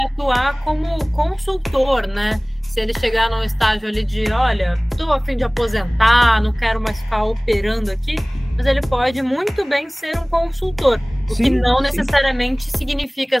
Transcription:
Already playing: D1
0.35 finger snap, kick, shaker
0.68 F#1
1.00 A1, kick, shaker
1.33 D1
1.65 finger snap, kick, shaker
2.31 D1, kick, shaker
2.64 shaker
2.95 finger snap, kick, shaker
3.29 F#1
3.62 D1, kick, shaker
3.94 F#1, shaker
4.26 A1, finger snap, kick, shaker
4.59 A1
4.91 E1, kick, shaker
5.41 mid tom
5.57 finger snap, kick, shaker
5.73 mid tom
5.90 A1
6.22 B1, kick, shaker
6.38 mid tom
6.55 E1
6.87 finger snap, kick, shaker
7.52 E1, kick, shaker
7.85 shaker
8.17 finger snap, kick, shaker
8.35 mid tom
8.51 A1
8.83 E1, kick, mid tom, shaker
9.16 shaker
9.47 finger snap, kick, shaker
10.14 D1, kick, shaker
10.63 mid tom
10.79 finger snap, kick, shaker
10.95 mid tom
11.11 F#1
11.44 A1, kick, shaker
11.61 mid tom
11.77 D1
12.08 finger snap, kick, shaker
12.74 D1, kick, shaker

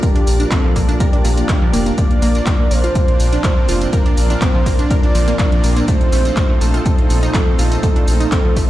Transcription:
Already playing: F3 A#3 D4
0.03 A#2 A#3 D4 F4 G4 A#4 D5, kick, closed hi-hat, tambourine, shaker
0.16 D4, closed hi-hat
0.27 A#1, open hi-hat, tambourine, shaker
0.40 A#2 A#3 D4 F4 A#4 D5, snare, closed hi-hat, tambourine
0.51 C4 A4, kick, snare, clap, closed hi-hat, tambourine, shaker
0.64 F3
0.76 A#1 A#2 A#3 D4 F4 A#4 D5, kick, open hi-hat, tambourine, shaker
0.89 D4, closed hi-hat, tambourine
1.00 G4 A#4, kick, closed hi-hat, tambourine, shaker
1.13 A#2 A#3 D4 F4 A#4 D5, closed hi-hat
1.25 A#1 A#2, open hi-hat, tambourine, shaker
1.37 closed hi-hat, tambourine
1.49 G4, kick, snare, clap, closed hi-hat, tambourine, shaker
1.62 A#2 F3 A#3 D4 F4 A#4 D5
1.73 F1 A#3, open hi-hat, tambourine, shaker
1.86 A#3, snare, closed hi-hat, tambourine
1.98 A#2 A#3 C4 D4 F4 A#4 D5, kick, closed hi-hat, tambourine, shaker
2.11 closed hi-hat
2.22 A#1 A#3, open hi-hat, tambourine, shaker
2.35 A#2 A#3 D4 F4 A#4 D5, snare, closed hi-hat, tambourine
2.46 kick, snare, clap, closed hi-hat, tambourine, shaker
2.59 A#3
2.71 A#1 A#2 A#3 D4 F4 A#4 C5 D5, open hi-hat, tambourine, shaker
2.84 F4, closed hi-hat, tambourine
2.95 kick, closed hi-hat, tambourine, shaker
3.08 A#2 A#3 D4 F4 A#4 D5, closed hi-hat
3.20 A#1, snare, open hi-hat, tambourine, shaker
3.33 D4, snare, closed hi-hat, tambourine
3.44 F3 C5, kick, snare, clap, closed hi-hat, tambourine, shaker
3.57 A#2 A#3 D4 F4 A#4 D5
3.69 F1 F4, open hi-hat, tambourine, shaker
3.81 closed hi-hat, tambourine
3.93 A#2 A#3 D4 F4 A#4 D5, kick, closed hi-hat, tambourine, shaker
4.06 D4, closed hi-hat
4.17 A#1, open hi-hat, tambourine, shaker
4.30 A#2 A#3 D4 F4 A#4 D5, snare, closed hi-hat, tambourine
4.41 C4 C5, kick, snare, clap, closed hi-hat, tambourine, shaker
4.55 F3
4.66 A#1 A#2 A#3 D4 F4 A#4 D5, kick, open hi-hat, tambourine, shaker
4.79 D4, closed hi-hat, tambourine
4.91 A#4 D5, kick, closed hi-hat, tambourine, shaker
5.03 A#2 A#3 D4 F4 A#4 D5, closed hi-hat
5.15 A#1 F3, open hi-hat, tambourine, shaker
5.28 A#3, closed hi-hat, tambourine
5.39 A#4 D5, kick, snare, clap, closed hi-hat, tambourine, shaker
5.52 A#2 F3 A#3 D4 F4 A#4 D5, closed hi-hat
5.64 A#1 A#3, open hi-hat, tambourine, shaker
5.76 A#3, snare, closed hi-hat, tambourine
5.88 A#2 A3 C4 D#4 F4 A4 C5, kick, closed hi-hat, tambourine, shaker
6.01 closed hi-hat
6.12 A#1 A3, open hi-hat, tambourine, shaker
6.25 A#2 C4 D#4 F4 A4 C5, snare, closed hi-hat, tambourine
6.37 kick, snare, clap, closed hi-hat, tambourine, shaker
6.50 A3
6.61 A#1 A#2 A3 C4 D#4 F4 A4 C5, open hi-hat, tambourine, shaker
6.74 F4, closed hi-hat, tambourine
6.86 kick, closed hi-hat, tambourine, shaker
6.98 A#2 C4 D#4 F4 A4 C5, closed hi-hat
7.10 A#1, snare, open hi-hat, tambourine, shaker
7.23 D#4, snare, closed hi-hat, tambourine
7.34 F3 A4, kick, snare, clap, closed hi-hat, tambourine, shaker
7.47 A#2 C4 D#4 F4 A4 C5
7.59 A#1 F4, open hi-hat, tambourine, shaker
7.72 closed hi-hat, tambourine
7.83 A#2 C4 D#4 F4 A4 C5, kick, closed hi-hat, tambourine, shaker
7.96 D4, closed hi-hat
8.08 A#1, open hi-hat, tambourine, shaker
8.20 A#2 C4 D#4 F4 A4 C5, snare, closed hi-hat, tambourine
8.32 C4 A4, kick, snare, clap, closed hi-hat, tambourine, shaker
8.45 F3
8.56 A#1 A#2 A3 C4 D#4 F4 A4 C5, kick, open hi-hat, tambourine, shaker

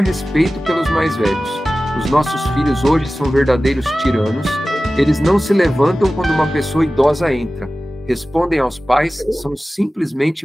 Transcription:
0.05 G1 G2 D3 B3 D4 G4, kick, snare
0.16 snare
0.25 snare
0.45 D3, kick, snare, hi-hat pedal
0.66 D4 E5, snare
0.85 D2 G2 D5, kick, snare
1.05 B3, snare
1.25 B4, kick, snare, hi-hat pedal
1.45 D4, snare
1.55 snare
1.65 E1 E2 E3 G3 B3 G4 A4, kick, snare
1.75 snare
1.85 snare
2.05 E3, kick, snare, hi-hat pedal
2.25 B3 G4, snare
2.45 B1 B2, kick, snare
2.65 G3, snare
2.85 E3, kick, snare, hi-hat pedal
3.05 B3, snare
3.15 snare
3.24 C2 C3, kick, snare
3.35 snare
3.45 snare
3.65 E3, kick, snare, hi-hat pedal
3.85 C4 E5, snare
4.04 G2, kick, snare
4.25 G3, snare
4.45 E3 D5, kick, snare, hi-hat pedal
4.65 C4 E5, snare
4.75 snare
4.84 D2 D3 A3 D4 E4, kick, snare
4.95 snare
5.05 snare
5.24 A3, kick, snare, hi-hat pedal
5.45 E4, snare
5.64 B1 A2, kick, snare
5.85 D4, snare
6.04 A1 A3, kick, snare, hi-hat pedal
6.24 G1 G2 G5, kick, crash
6.29 D3
6.34 B3
6.39 D4
6.44 G4
7.03 G4
7.10 B4

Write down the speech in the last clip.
respeito pelos mais velhos. Os nossos filhos hoje são verdadeiros tiranos, eles não se levantam quando uma pessoa idosa entra, respondem aos pais, são simplesmente